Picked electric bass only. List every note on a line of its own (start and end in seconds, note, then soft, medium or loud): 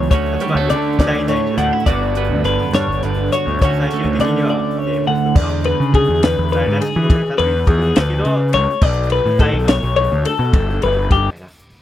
0.00 0.11 C#2 medium
0.11 0.36 D2 loud
0.55 0.71 D2 medium
0.70 0.95 D3 medium
0.99 1.11 D2 loud
1.14 1.39 D2 medium
1.58 1.70 D2 loud
1.87 2.31 G1 medium
2.29 2.42 D2 medium
2.44 2.57 G1 medium
2.73 2.86 G2 medium
2.88 3.01 G1 medium
3.03 3.28 G1 medium
3.47 3.60 D2 medium
3.61 3.86 D2 loud
4.05 4.21 D2 medium
4.19 4.44 D3 medium
5.35 5.73 E2 loud
5.80 6.05 C#3 medium
6.09 6.33 E2 medium
6.38 6.63 E2 medium
6.68 6.79 G#2 medium
6.96 7.20 E3 medium
7.39 7.63 E2 medium
7.67 7.92 E2 loud
7.97 8.21 D2 loud
8.26 8.55 C#3 medium
8.54 8.66 C#2 medium
8.82 9.19 B1 loud
9.26 9.50 A2 medium
9.53 9.78 B1 medium
9.83 10.07 B1 medium
10.12 10.24 D2 medium
10.39 10.52 B2 medium
10.53 10.78 G1 loud
10.83 11.08 G1 medium
11.11 11.31 G1 loud